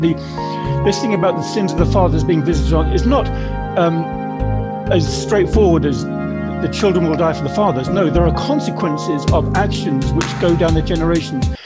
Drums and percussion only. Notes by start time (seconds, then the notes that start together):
9.28 kick, closed hi-hat
9.55 closed hi-hat
9.75 closed hi-hat
10.02 closed hi-hat
10.22 clap, closed hi-hat
10.49 closed hi-hat
10.68 kick, closed hi-hat
10.96 closed hi-hat
11.15 closed hi-hat
11.42 kick, closed hi-hat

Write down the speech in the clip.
the this thing about the sins of the fathers being visited on is not um, as straightforward as the children will die for the fathers. No there are consequences of actions which go down the generations.